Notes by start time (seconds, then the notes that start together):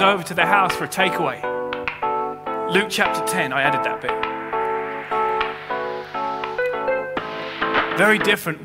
Already playing: B3 D4 E4 G4
0.40 B3 D4 F#4 A4
0.70 finger snap
0.99 B3 D4 F#4 A4
1.43 B3 D4 F#4 B4
1.73 finger snap
1.88 finger snap
2.02 B3 D4 F#4 A4
2.46 A3 C4 E4 A4, riser
3.05 A3 C4 E4 A4, finger snap
3.64 A3 C4 E4 A4
4.08 A3 C4 E4 A4, finger snap
4.23 finger snap
4.52 A3 C#4 F#4 A4
5.11 A3 C#4 F#4 A4
5.41 finger snap
5.70 A3 C#4 F#4 B4
6.14 A3 C#4 F#4 A4
6.44 finger snap
6.59 B4
6.73 A3 C#4 F#4 A4
6.88 C5
7.17 A1 A3 C4 E4 A4 C5, kick, crash, downlifter, shaker
7.32 closed hi-hat, shaker
7.46 open hi-hat, shaker
7.61 A1 A3 C4 E4 A4 C5, closed hi-hat, shaker
7.76 kick, snare, clap, tambourine, shaker
7.91 A1, closed hi-hat, shaker
8.05 open hi-hat, shaker
8.20 C2 A3 C4 E4 A4 B4, closed hi-hat, shaker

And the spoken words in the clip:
over to their house for a takeaway. Luke chapter 10, I added that bit. Very different.